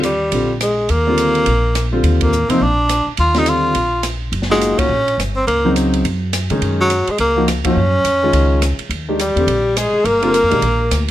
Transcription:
Already playing: D#2
0.03 G3, hi-hat pedal, ride
0.32 A#1 D3 G3 C4 F4, ride
0.61 G#3, cross-stick, hi-hat pedal, ride
0.89 D#2 A#3, ride
1.07 D3 G3 C4 F4
1.18 hi-hat pedal, ride
1.35 ride
1.46 A#1, ride
1.75 cross-stick, hi-hat pedal, ride
1.92 D3 G3 C4 F4
2.03 D#2, ride
2.21 A#3, kick, ride
2.33 hi-hat pedal
2.49 E2 C3 F3 A#3 C4 D#4, ride
2.61 A#1 D4
2.89 cross-stick, hi-hat pedal, ride
3.07 muted upright bass stroke
3.17 D#2 F4, ride
3.34 D3 G3 C4 D#4 F4, snare, ride
3.46 F4, hi-hat pedal, ride
3.75 A#1, ride
4.03 cross-stick, hi-hat pedal, ride
4.32 F#1, ride
4.42 snare
4.50 G#3 A#3 D#4 F4 F#4, snare
4.61 hi-hat pedal, ride
4.78 C#4, muted upright bass stroke, kick, ride
4.89 A#1
5.08 ride
5.18 G1, cross-stick, hi-hat pedal, ride
5.36 C4
5.47 C#2 A#3, ride
5.65 C#3 F#3 C4 D#4
5.76 hi-hat pedal, ride
5.94 ride
6.04 F#2, ride
6.33 cross-stick, hi-hat pedal, ride
6.50 C#3 D#3 G#3 C#4 D#4, ride
6.62 F#2, ride
6.81 F#3
6.90 hi-hat pedal, ride
7.07 G#3, muted upright bass stroke, ride
7.18 C#2 A#3, ride
7.36 F3 A#3 D#4 F#4
7.48 cross-stick, hi-hat pedal, ride
7.64 F2 F3 A#3 C#4 D#4 F#4, kick, ride
7.76 F#2
8.04 F2, hi-hat pedal, ride
8.23 D#3 G#3 C#4 F4
8.32 C#2, ride
8.62 cross-stick, hi-hat pedal, ride
8.79 muted upright bass stroke, ride
8.89 D#2, ride
9.09 D#3 G#3 D4 G4
9.19 G3 G4, hi-hat pedal, ride
9.36 E2 D3 G3 C4 G4, ride
9.47 A#1, ride
9.76 G#3 G#4, cross-stick, hi-hat pedal, ride
9.93 muted upright bass stroke
10.04 G1 A#3 A#4, ride
10.22 D3 G3 C4 F4, ride
10.34 hi-hat pedal, ride
10.43 F2
10.50 A#2 D#3 G#3 D4 G4, ride
10.62 A#1, ride
10.91 D2, cross-stick, hi-hat pedal, ride

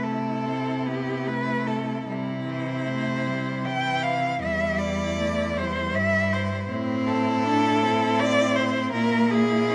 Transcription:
Already playing: C3 A3 E4
0.03 A4
0.46 C4
0.86 B3 G4
1.26 A3 B4
1.67 A4
2.07 C3 G3 E4
2.46 E3 C5
2.86 A3
3.26 G3
3.65 E3 E4 G5
4.03 F5
4.41 E2 G3 E4 E5
4.79 D5
5.17 A3
5.56 G3 C5
5.93 G2 E4 E5
6.33 C5
6.69 A2 C4 E4
7.06 A4
7.44 D4
7.82 C4
8.20 D5
8.56 C5
8.92 A#2 A#3 E4 A#4
9.30 G#4
9.70 C#4

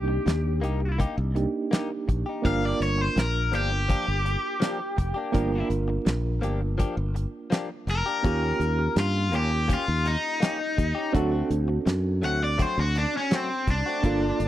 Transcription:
Already playing: C2 A#3 D4 D#4 G4
0.08 muted clean electric guitar stroke
0.26 D#2, muted clean electric guitar stroke, snare, closed hi-hat
0.61 C2 A#3 D#4 G4, closed hi-hat
0.80 muted clean electric guitar stroke
0.98 A#3 D#4 G4, kick, closed hi-hat
1.17 C2, muted clean electric guitar stroke
1.35 A#3 D4 D#4 G4, muted clean electric guitar stroke, closed hi-hat
1.71 A#3 D#4 G4, snare, closed hi-hat
1.90 muted clean electric guitar stroke
2.08 A#1, muted clean electric guitar stroke, kick, closed hi-hat
2.26 D#4 G4
2.42 G1 F3 A#3 D4 F4 G4 A#4 F5, kick, closed hi-hat
2.63 A#3 D4 G4 D5
2.80 G1 C#5, muted clean electric guitar stroke, closed hi-hat
2.98 C5, muted clean electric guitar stroke
3.16 A#1 A#4, muted clean electric guitar stroke, snare, closed hi-hat
3.52 G1 F3 A#3 D4 G4, closed hi-hat
3.71 muted clean electric guitar stroke
3.88 F3 A#3 D4 G4, kick, closed hi-hat
4.07 G1, muted clean electric guitar stroke
4.25 muted clean electric guitar stroke, closed hi-hat
4.60 F3 A#3 D4 G4, snare, closed hi-hat
4.79 muted clean electric guitar stroke
4.97 F1, muted clean electric guitar stroke, kick, closed hi-hat
5.14 A#3 D4 G4
5.32 G1 F3 A#3 D4 F4 G4 A#4, kick, closed hi-hat
5.52 A#3 D4 G4
5.70 G1, muted clean electric guitar stroke, closed hi-hat
5.88 muted clean electric guitar stroke
6.05 A#1, muted clean electric guitar stroke, snare, closed hi-hat
6.41 G1 F3 A#3 D4 G4, closed hi-hat
6.61 muted clean electric guitar stroke
6.78 F3 A#3 D4 G4, kick, closed hi-hat
6.96 G1, muted clean electric guitar stroke
7.15 muted clean electric guitar stroke, closed hi-hat
7.50 F3 A#3 D4 G4, snare, closed hi-hat
7.70 muted clean electric guitar stroke
7.87 F1 A#4, muted clean electric guitar stroke, closed hi-hat
8.06 A#3 D4 G4
8.23 D#2 A#3 C#4 F4 G4, kick, closed hi-hat
8.42 C#4 G4
8.60 D#2, muted clean electric guitar stroke, closed hi-hat
8.79 muted clean electric guitar stroke
8.96 G2 F4, muted clean electric guitar stroke, snare, closed hi-hat
9.32 D#2 A#3 C#4 G4, closed hi-hat
9.36 G4
9.51 muted clean electric guitar stroke
9.68 A#3 C#4 G4, kick, closed hi-hat
9.74 F4
9.87 D#2, muted clean electric guitar stroke
10.04 D#4, muted clean electric guitar stroke, closed hi-hat
10.40 A#3 C#4 G4, snare, closed hi-hat
10.59 muted clean electric guitar stroke
10.77 D#2, muted clean electric guitar stroke, kick, closed hi-hat
10.95 C#4 G4
11.13 D2 F#3 A3 C4 D4 F#4 A4, kick, closed hi-hat
11.32 A3 C4 F#4
11.50 D2, muted clean electric guitar stroke, closed hi-hat
11.68 muted clean electric guitar stroke
11.86 F#2, muted clean electric guitar stroke, snare, closed hi-hat
12.22 D2 F#3 A3 C4 F#4 F#5, closed hi-hat
12.41 D5, muted clean electric guitar stroke
12.58 F#3 A3 C4 F#4, kick, closed hi-hat
12.62 C5
12.77 D2 F#4, muted clean electric guitar stroke
12.95 D4, muted clean electric guitar stroke, closed hi-hat
13.17 C#4
13.31 F#3 A3 C4 F#4, snare, closed hi-hat
13.35 C4
13.50 muted clean electric guitar stroke
13.67 C2 D4, muted clean electric guitar stroke, kick, closed hi-hat
13.86 A3 C4 F#4
14.03 G1 F3 A#3 D4 F4 A4, kick, closed hi-hat
14.22 A#3 D4 F4
14.39 G1, muted clean electric guitar stroke, closed hi-hat

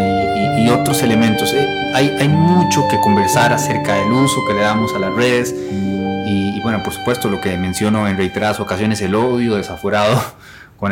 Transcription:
Already playing: G2 D4 A#4 F5
0.21 G4
0.43 D3
0.66 D4
0.89 A#4 G5
1.12 D4
1.35 A#4
1.59 G4
1.82 D4
2.04 G4
2.29 G2 A5
2.54 D4
2.81 C5
3.06 F#4
3.33 D3
3.60 D4
3.89 C5 C6
4.18 D4
4.47 C5
4.78 F#4
5.09 D4
5.41 F#4
5.70 G2 G5
5.76 G3
5.84 D4
5.91 G4
5.98 A#4
6.05 G5

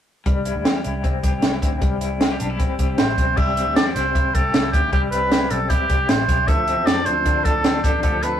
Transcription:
0.26 C2 G3, kick, closed hi-hat
0.45 E4, closed hi-hat
0.55 D2
0.65 E2 G4, snare, closed hi-hat
0.84 C2 E4, closed hi-hat
1.04 C3 C4, kick, closed hi-hat
1.23 C2 G4, kick, closed hi-hat
1.42 C2 E4, snare, closed hi-hat
1.62 D2 C4, kick, closed hi-hat
1.81 C2 G3, kick, closed hi-hat
2.01 E4, closed hi-hat
2.21 F4, snare, closed hi-hat
2.31 G4
2.40 B1 D4, closed hi-hat
2.50 E4
2.59 C4, kick, closed hi-hat
2.79 C2 G4, kick, closed hi-hat
2.98 A1 E4 C5, snare, closed hi-hat
3.17 B1 C4, kick, closed hi-hat
3.37 C2 G3 G4 E5, kick, crash
3.57 C4, closed hi-hat
3.67 D2
3.76 E2 D4 D5, snare, closed hi-hat
3.86 E4
3.95 C2 C4 C5, snare, closed hi-hat
4.15 C3 E4, kick, closed hi-hat
4.34 C2 G4 A4, kick, closed hi-hat
4.54 C2 E4, snare, closed hi-hat
4.72 D2 G4, kick, closed hi-hat
4.92 C2 G3 G4, kick, closed hi-hat
5.11 C4 B4, closed hi-hat
5.31 E4, snare, closed hi-hat
5.50 B1 C4 A4, closed hi-hat
5.69 E4 G4, kick, closed hi-hat
5.89 C2 G4, kick, closed hi-hat
6.09 A1 E4 C5, snare, closed hi-hat
6.29 B1 G4, kick, closed hi-hat
6.47 D2 F3 A4 E5, kick, closed hi-hat
6.67 C4, closed hi-hat
6.78 E2
6.86 F2 D4 D5, snare, closed hi-hat
7.05 D2 C4 C5, closed hi-hat
7.26 D3 D4, kick, closed hi-hat
7.44 D2 A4, kick, closed hi-hat
7.64 D2 D4, snare, closed hi-hat
7.83 E2 G4 A4, kick, closed hi-hat
8.03 D2 F3 G4 A4, kick, closed hi-hat
8.23 C4 B4, closed hi-hat

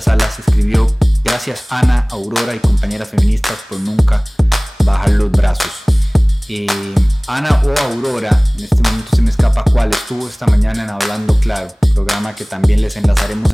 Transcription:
0.07 kick, closed hi-hat
0.20 clap, closed hi-hat, tambourine
0.34 closed hi-hat
0.47 kick, closed hi-hat, tambourine
0.61 closed hi-hat
0.74 kick, closed hi-hat, tambourine
0.88 closed hi-hat
1.01 kick, closed hi-hat, tambourine
1.15 closed hi-hat
1.29 clap, closed hi-hat, tambourine
1.42 closed hi-hat, tambourine
1.55 open hi-hat, tambourine
1.69 closed hi-hat, tambourine
1.83 kick, closed hi-hat, tambourine
1.97 closed hi-hat
2.10 closed hi-hat, tambourine
2.24 closed hi-hat
2.37 clap, closed hi-hat, tambourine
2.51 closed hi-hat
2.64 kick, closed hi-hat, tambourine
2.77 closed hi-hat, tambourine
2.91 closed hi-hat, tambourine
3.04 closed hi-hat
3.18 kick, closed hi-hat, tambourine
3.31 closed hi-hat
3.45 clap, closed hi-hat, tambourine
3.59 closed hi-hat, tambourine
3.72 open hi-hat, tambourine
3.85 closed hi-hat, tambourine
3.99 kick, closed hi-hat, tambourine
4.13 closed hi-hat, tambourine
4.26 closed hi-hat, tambourine
4.39 kick, closed hi-hat
4.53 clap, closed hi-hat, tambourine
4.66 closed hi-hat
4.80 kick, closed hi-hat, tambourine
4.93 closed hi-hat
5.07 kick, closed hi-hat, tambourine
5.20 closed hi-hat
5.34 kick, closed hi-hat, tambourine
5.47 closed hi-hat
5.61 clap, closed hi-hat, tambourine
5.75 closed hi-hat, tambourine
5.88 kick, open hi-hat, tambourine
6.01 closed hi-hat, tambourine
6.15 kick, closed hi-hat, tambourine
6.29 closed hi-hat, tambourine
6.42 closed hi-hat, tambourine
6.56 closed hi-hat
6.69 clap, closed hi-hat, tambourine
6.83 closed hi-hat
6.96 kick, closed hi-hat, tambourine
7.10 closed hi-hat, tambourine
7.23 closed hi-hat, tambourine
7.37 closed hi-hat
7.50 kick, closed hi-hat, tambourine
7.64 closed hi-hat
7.77 clap, closed hi-hat, tambourine
7.91 closed hi-hat, tambourine
8.04 open hi-hat, tambourine
8.18 closed hi-hat, tambourine
8.31 kick, closed hi-hat, tambourine
8.45 closed hi-hat, tambourine
8.58 closed hi-hat, tambourine
8.72 kick, closed hi-hat
8.85 clap, closed hi-hat, tambourine
8.99 closed hi-hat
9.12 kick, closed hi-hat, tambourine
9.26 closed hi-hat, tambourine
9.39 kick, closed hi-hat, tambourine
9.53 closed hi-hat
9.67 kick, closed hi-hat, tambourine
9.80 closed hi-hat
9.93 clap, closed hi-hat, tambourine
10.07 closed hi-hat, tambourine
10.20 open hi-hat, tambourine
10.34 closed hi-hat
10.48 kick, closed hi-hat, tambourine
10.61 closed hi-hat
10.74 closed hi-hat, tambourine
10.88 closed hi-hat
11.01 clap, closed hi-hat, tambourine
11.15 closed hi-hat
11.29 kick, closed hi-hat, tambourine
11.42 closed hi-hat, tambourine
11.56 closed hi-hat, tambourine
11.69 closed hi-hat
11.83 kick, closed hi-hat, tambourine
11.96 closed hi-hat
12.10 clap, closed hi-hat, tambourine
12.24 closed hi-hat
12.37 open hi-hat, tambourine
12.50 closed hi-hat
12.64 kick, closed hi-hat, tambourine
12.77 closed hi-hat, tambourine
12.91 closed hi-hat, tambourine
13.04 kick, closed hi-hat
13.18 clap, closed hi-hat, tambourine
13.31 closed hi-hat
13.45 kick, closed hi-hat, tambourine

